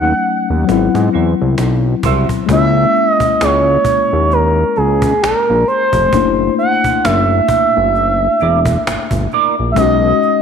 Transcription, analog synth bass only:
Already playing: D#2
0.50 D#2
0.69 G#1
0.95 G#2
1.15 E2
1.42 C2
1.60 B1
2.06 C2
2.50 C#2
3.42 C#2
4.13 D#2
4.78 C#2
5.24 A#1
5.50 A#1
5.94 F1
6.14 F#1
7.05 F#1
7.77 F#1
8.42 E1
8.89 G1
9.12 G1
9.59 A#1
9.78 B1

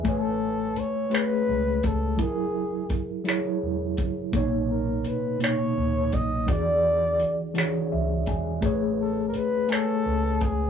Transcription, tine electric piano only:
0.04 A3 B4 G#5
0.08 C#5
1.10 A3 G#4 B4
1.15 C#5
2.17 F#3 E4 G#4
2.22 A#4
3.24 F#3 E4 G#4
3.29 C#5
4.32 B2 A#3 D#4
4.36 C#5
5.39 B2 A#3 D#4
5.44 C#5
6.47 E3 D4 F#4 G#4
6.52 D5
7.54 E3 D4 F#4 G#4
7.59 C#5
7.92 E5
8.28 G#5
8.61 A3 G#4 B4
8.66 C#5
9.68 A3 B4 G#5
9.73 C#5

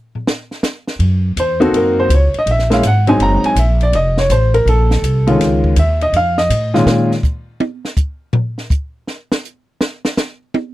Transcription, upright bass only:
0.99 F#2
1.36 E2
1.72 F#2
2.09 C#2
2.34 muted upright bass stroke
2.46 A#1
2.83 G#1
3.19 F#1
3.43 muted upright bass stroke
3.55 A#1
3.93 F1
4.29 A1
4.66 A#1
5.02 C2
5.39 C#2
5.76 D#2
6.12 F2
6.50 A2
6.86 A#2

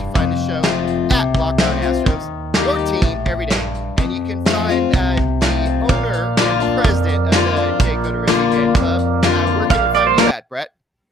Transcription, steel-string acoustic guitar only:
Already playing: G2
0.16 F2
0.63 F3 A3 C4 F4
1.11 C3
1.59 F3 A3 C4 F4
1.82 C4 F4
2.07 D#3
2.55 G3 A#3 D#4 G4
3.03 A2
3.50 G2
3.98 F2
4.45 F3 A3 C4 F4
4.69 C4 F4
4.94 C3
5.41 F3 A3 C4 F4
5.89 A#2
6.37 D3 A#3 D4 F4
6.60 D4 F4
6.85 F2
7.32 D3 A#3 D4 F4
7.57 D4 F4
7.80 A#2
8.28 D3 A#3 D4 F4
8.76 F2
9.23 D3 A#3 D4 F4
9.71 A#2
10.18 D3 A#3 D4 F4

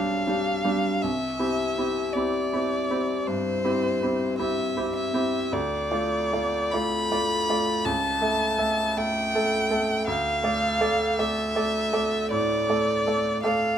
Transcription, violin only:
Already playing: F5
1.02 E5
2.13 D5
3.27 C5
4.39 E5
4.96 E5
5.53 D5
6.72 B5
7.85 A5
8.97 G5
10.08 F5
11.20 E5
12.31 D5
13.43 F5

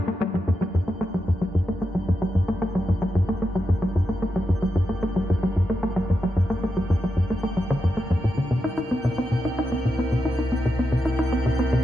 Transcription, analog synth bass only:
0.07 A#3
0.21 A#3
0.34 G3
0.47 G2
0.61 G3
0.74 G2
0.88 A#3
1.01 A#3
1.14 G3
1.28 G2
1.41 G3
1.55 G2
1.68 A#3
1.82 A#3
1.95 G3
2.08 G2
2.22 G3
2.35 G2
2.48 A#3
2.62 A#3
2.75 G3
2.88 G2
3.02 G3
3.15 G2
3.29 A#3
3.42 A#3
3.55 G3
3.69 G2
3.82 G3
3.96 G2
4.09 A#3
4.22 A#3
4.36 G3
4.49 G2
4.62 G3
4.75 G2
4.89 A#3
5.03 A#3
5.16 G3
5.30 G2
5.43 G3
5.56 G2
5.70 A#3
5.83 A#3
5.96 G3
6.10 G2
6.23 G3
6.36 G2
6.50 A#3
6.63 A#3
6.77 G3
6.90 G2
7.04 G3
7.17 G2
7.30 A#3
7.43 A#3
7.57 G3
7.70 D3
7.84 G2
7.97 A#3
8.10 G2
8.24 A#2
8.37 D3
8.51 C3
8.64 E4
8.77 E4
8.91 C4
9.04 C3
9.18 C4
9.32 C3
9.45 E4
9.58 E4
9.72 C4
9.85 C3
9.98 C4
10.12 C3
10.25 E4
10.39 E4
10.52 C4
10.65 C3
10.79 C4
10.92 C3
11.05 E4
11.19 E4
11.32 C4
11.46 C3
11.59 C4
11.73 C3

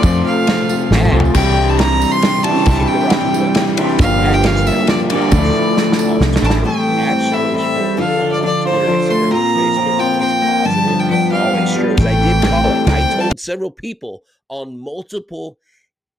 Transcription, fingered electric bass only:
0.03 F2
0.90 A1
1.12 C2
1.34 C2
2.67 C2
3.99 G1
5.32 D2
6.20 C2
6.42 A1
11.98 A1
12.86 C#2

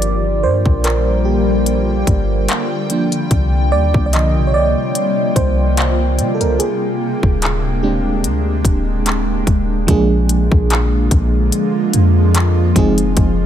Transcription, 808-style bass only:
Already playing: G1
0.44 G2
0.66 A#1
2.07 G1
3.31 C2
3.73 D#2
3.94 C2
4.36 A#1
4.55 C2
5.36 C2
6.19 C3
6.41 C2
7.23 D1
8.24 D2
8.65 D1
9.47 D1
9.88 A#1
10.52 A#1
11.11 A#1
11.94 F2
12.76 F1
13.17 F1

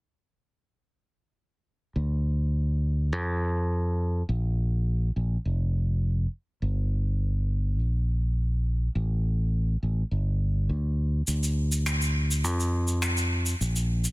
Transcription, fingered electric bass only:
1.96 D2
3.12 F2
4.29 A#1
5.16 A#1
5.45 F1
6.62 G1
7.79 A#1
8.95 A1
9.83 A1
10.11 G1
10.69 D2
11.28 D2
12.44 F2
13.61 A#1

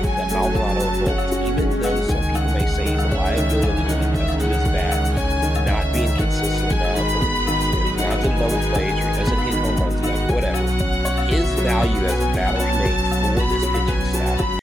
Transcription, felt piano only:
Already playing: F#3 G#3 A3 C#4 F#4
0.04 F#3
0.30 A3
0.55 F#3
1.06 C#4
1.32 F#4
1.57 G#3
1.82 G#3
2.09 D#3
2.60 G#3
2.85 D#3
3.12 C#4
3.37 D#3
3.63 E3
3.88 D#4
4.15 D#3
4.40 G#3
4.66 D#3
5.17 C#4
5.42 D#3
5.68 D#4
5.94 D#3
6.19 D#3
6.71 G#3
6.96 D#3
7.22 B3
7.48 D#3
7.73 F#3
7.99 D#4
8.25 D#3
8.50 G#3
8.76 D#3
9.27 B3
9.53 D#3
9.78 D#4
10.03 D#3
10.29 F#3
10.80 C#4
11.05 C#5
11.32 F#4
11.58 F#3
11.84 B3
12.09 B4
12.34 F#3
12.60 C#4
12.85 F#3
13.37 F#4
13.62 F#3
13.88 B4
14.14 F#3
14.40 F#3

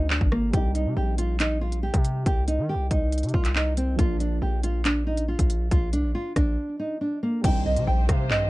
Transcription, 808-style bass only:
Already playing: D2
0.21 G#1
0.53 C2
0.86 C3
0.97 A#1
1.94 C3
2.26 C2
2.59 D#3
2.75 C2
2.91 C2
3.23 C3
3.34 C2
3.99 A#1
4.42 A#1
5.39 A#1
5.71 A#1
5.93 C2
6.04 A#1
6.36 A#1
7.44 C2
7.76 C3
7.87 A#1
8.09 C3
8.30 G2

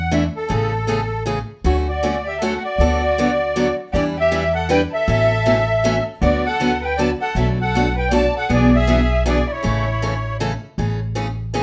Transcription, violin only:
1.66 F#4
1.88 F#4
2.27 G4
2.41 A4
2.62 F#4
3.93 G4
4.17 G4
4.55 A4
4.70 B4
4.91 A4
6.22 F#4
6.45 A4
6.83 B4
6.97 D5
7.21 A4
7.38 A4
7.60 A4
7.97 B4
8.11 D5
8.37 A4
8.51 G#4
8.73 G#4
9.28 G#4
9.51 E4

